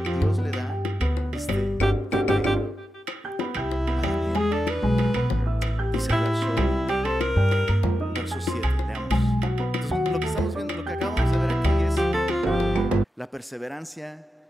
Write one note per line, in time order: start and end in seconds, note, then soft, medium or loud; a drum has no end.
0.00 0.18 F2 medium
0.00 0.35 G4 medium
0.05 0.32 F3 medium
0.05 0.32 F4 medium
0.05 high bongo soft
0.05 high timbale medium
0.05 claves medium
0.21 0.95 G2 medium
0.21 high bongo medium
0.21 low bongo medium
0.38 0.64 B3 medium
0.38 0.64 B4 medium
0.38 high bongo soft
0.53 high bongo medium
0.53 high timbale medium
0.53 claves medium
0.69 0.95 G4 medium
0.69 0.96 G5 medium
0.85 high bongo medium
0.85 high timbale medium
1.00 1.45 D2 medium
1.00 1.27 B3 medium
1.00 1.27 B4 medium
1.00 high timbale medium
1.00 claves medium
1.17 high bongo medium
1.33 1.46 D4 medium
1.33 1.46 D5 medium
1.33 high timbale medium
1.48 1.78 G1 medium
1.48 1.75 G3 medium
1.48 1.75 G4 medium
1.48 high bongo medium
1.48 low bongo medium
1.48 high timbale medium
1.48 claves medium
1.80 1.92 G1 medium
1.80 1.91 D4 medium
1.80 1.91 F#4 medium
1.80 1.91 G4 medium
1.80 1.90 G4 loud
1.80 high bongo medium
1.80 high timbale medium
1.80 claves medium
2.12 2.24 G1 medium
2.12 2.23 D4 medium
2.12 2.22 F#4 medium
2.12 2.23 G4 medium
2.12 2.21 G4 medium
2.12 high bongo loud
2.12 high timbale loud
2.12 claves medium
2.27 2.40 G1 medium
2.27 2.38 D4 medium
2.27 2.38 F#4 medium
2.27 2.38 G4 medium
2.27 2.37 G4 medium
2.27 high bongo medium
2.27 high timbale medium
2.27 claves loud
2.44 2.56 G1 medium
2.44 2.55 D4 medium
2.44 2.55 F4 medium
2.44 2.55 G4 medium
2.44 2.53 G4 medium
2.44 high bongo medium
2.44 high timbale medium
2.44 claves medium
3.07 high bongo medium
3.07 high timbale medium
3.07 claves medium
3.24 3.37 G4 medium
3.24 3.38 G5 medium
3.24 3.38 G6 medium
3.39 3.53 B3 medium
3.39 3.53 B4 medium
3.39 3.53 B5 medium
3.39 high bongo medium
3.39 high timbale medium
3.54 4.00 C2 medium
3.54 4.39 E4 medium
3.54 3.82 G4 medium
3.54 3.82 G5 medium
3.54 3.82 G6 medium
3.54 high timbale medium
3.54 claves medium
3.71 high bongo medium
3.87 4.00 B3 medium
3.87 4.01 B4 medium
3.87 4.01 B5 medium
3.87 high timbale medium
4.03 4.77 E2 medium
4.03 4.29 G3 medium
4.03 4.30 G4 medium
4.03 4.30 G5 medium
4.03 high bongo medium
4.03 low bongo medium
4.03 high timbale loud
4.03 claves medium
4.35 4.48 G#3 medium
4.35 4.48 G#4 medium
4.35 4.54 G#4 loud
4.35 4.48 G#5 medium
4.35 high bongo medium
4.35 high timbale medium
4.51 4.77 D4 medium
4.51 4.72 A4 medium
4.51 4.77 D5 medium
4.51 4.77 D6 medium
4.51 high bongo soft
4.51 high timbale medium
4.67 5.48 B4 loud
4.67 high bongo medium
4.67 high timbale medium
4.67 claves medium
4.82 5.12 B1 medium
4.82 5.09 G#3 medium
4.82 5.09 G#4 medium
4.82 5.09 G#5 medium
4.98 high bongo medium
4.98 high timbale medium
5.14 5.29 B1 medium
5.14 5.41 B3 medium
5.14 5.41 B4 medium
5.14 5.42 B5 medium
5.14 high bongo soft
5.14 high timbale medium
5.14 claves medium
5.30 6.04 A1 medium
5.30 high bongo medium
5.30 low bongo medium
5.46 5.72 E4 medium
5.46 5.72 E5 medium
5.46 5.73 E6 medium
5.46 high bongo soft
5.62 high bongo medium
5.62 high timbale medium
5.62 claves medium
5.78 5.91 G4 medium
5.78 5.91 G5 medium
5.78 5.92 G6 medium
5.94 6.07 C4 medium
5.94 6.07 C5 medium
5.94 6.08 C6 medium
5.94 high bongo medium
5.94 high timbale medium
6.09 6.54 A2 medium
6.09 6.86 E4 medium
6.09 6.36 G4 medium
6.09 6.36 G5 medium
6.09 6.36 G6 medium
6.09 high timbale medium
6.09 claves medium
6.26 high bongo medium
6.41 6.54 C4 medium
6.41 6.55 C5 medium
6.41 6.55 C6 medium
6.41 high timbale medium
6.57 7.31 C2 medium
6.57 6.83 G3 medium
6.57 6.83 G4 medium
6.57 6.84 G5 medium
6.57 high bongo medium
6.57 low bongo medium
6.57 high timbale medium
6.57 low timbale medium
6.57 claves medium
6.89 7.02 G3 medium
6.89 7.02 G4 medium
6.89 7.06 G4 loud
6.89 7.02 G5 medium
6.89 high bongo medium
6.89 high timbale medium
7.04 7.31 C4 medium
7.04 7.22 A4 loud
7.04 7.31 C5 medium
7.04 7.31 C6 medium
7.04 high bongo soft
7.04 high timbale medium
7.20 8.00 A#4 loud
7.20 high bongo medium
7.20 high timbale medium
7.20 claves medium
7.36 7.66 G2 loud
7.36 7.62 G3 medium
7.36 7.63 G4 medium
7.36 7.63 G5 medium
7.51 high bongo medium
7.51 high timbale medium
7.68 7.83 G2 medium
7.68 7.94 A#3 medium
7.68 7.94 A#4 medium
7.68 7.95 A#5 medium
7.68 high bongo soft
7.68 high timbale medium
7.68 claves medium
7.83 8.58 F2 medium
7.83 high bongo medium
7.83 low bongo medium
7.83 low timbale medium
8.00 8.26 D#4 medium
8.00 8.26 D#5 medium
8.00 8.26 D#6 medium
8.00 high bongo soft
8.15 high bongo medium
8.15 high timbale medium
8.15 claves medium
8.31 8.44 G#4 medium
8.31 8.45 G#5 medium
8.31 8.45 G#6 medium
8.47 8.60 C4 medium
8.47 8.61 C5 medium
8.47 8.61 C6 medium
8.47 high bongo medium
8.47 high timbale medium
8.63 9.08 C2 medium
8.63 8.90 G#4 medium
8.63 8.90 G#5 medium
8.63 8.90 G#6 medium
8.63 high timbale medium
8.63 claves medium
8.79 high bongo medium
8.95 9.09 C4 medium
8.95 9.09 C5 medium
8.95 9.09 C6 medium
8.95 high timbale medium
9.10 9.84 B1 medium
9.10 9.37 G#3 medium
9.10 9.37 G#4 medium
9.10 9.37 G#5 medium
9.10 high bongo medium
9.10 low bongo medium
9.10 high timbale medium
9.10 claves medium
9.42 9.56 F#3 medium
9.42 9.56 F#4 medium
9.42 9.56 F#5 medium
9.42 high bongo medium
9.42 high timbale medium
9.58 9.85 B3 medium
9.58 9.85 B4 medium
9.58 9.85 B5 medium
9.58 high bongo soft
9.58 high timbale medium
9.74 high bongo medium
9.74 high timbale medium
9.74 claves medium
9.89 10.34 D#2 medium
9.89 10.17 F#3 medium
9.89 10.17 F#4 medium
9.89 10.17 F#5 medium
10.06 high bongo medium
10.06 high timbale medium
10.22 10.49 A3 medium
10.22 10.49 A4 medium
10.22 10.49 A5 medium
10.22 high bongo soft
10.22 high timbale medium
10.22 claves medium
10.38 11.12 E2 medium
10.38 high bongo medium
10.38 low bongo medium
10.38 low timbale medium
10.54 10.81 D4 medium
10.54 10.81 D5 medium
10.54 10.81 D6 medium
10.54 high bongo soft
10.69 high bongo medium
10.69 high timbale medium
10.69 claves medium
10.86 10.99 G4 medium
10.86 10.99 G5 medium
10.86 10.99 G6 medium
11.01 11.15 B3 medium
11.01 11.15 B4 medium
11.01 11.15 B5 medium
11.01 high bongo medium
11.01 high timbale medium
11.16 11.61 B1 loud
11.16 11.93 E4 medium
11.16 11.44 G4 medium
11.16 11.44 G5 medium
11.16 11.44 G6 medium
11.16 high timbale medium
11.16 claves medium
11.33 high bongo medium
11.49 11.62 B3 medium
11.49 11.62 B4 medium
11.49 11.63 B5 medium
11.49 high timbale medium
11.64 12.38 D2 medium
11.64 11.91 G3 medium
11.64 11.91 G4 medium
11.64 11.91 G5 medium
11.64 high bongo medium
11.64 low bongo medium
11.64 high timbale medium
11.64 claves medium
11.97 12.10 F3 medium
11.97 12.10 F4 medium
11.97 12.12 G4 loud
11.97 12.10 F5 medium
11.97 high bongo medium
11.97 high timbale medium
12.13 12.39 C4 medium
12.13 12.32 A4 loud
12.13 12.39 C5 medium
12.13 12.39 C6 medium
12.13 high bongo soft
12.13 high timbale medium
12.28 12.45 F4 medium
12.28 high bongo medium
12.28 high timbale medium
12.28 claves medium
12.43 12.88 G1 medium
12.43 12.71 F3 medium
12.43 12.71 F4 medium
12.43 12.90 G4 loud
12.43 12.71 F5 medium
12.43 high timbale medium
12.60 high bongo medium
12.76 13.02 B3 medium
12.76 13.03 B4 medium
12.76 13.03 B5 medium
12.76 high bongo soft
12.76 low timbale medium
12.76 claves medium
12.91 13.04 G1 medium
12.91 high bongo medium
12.91 low bongo medium
12.91 low timbale loud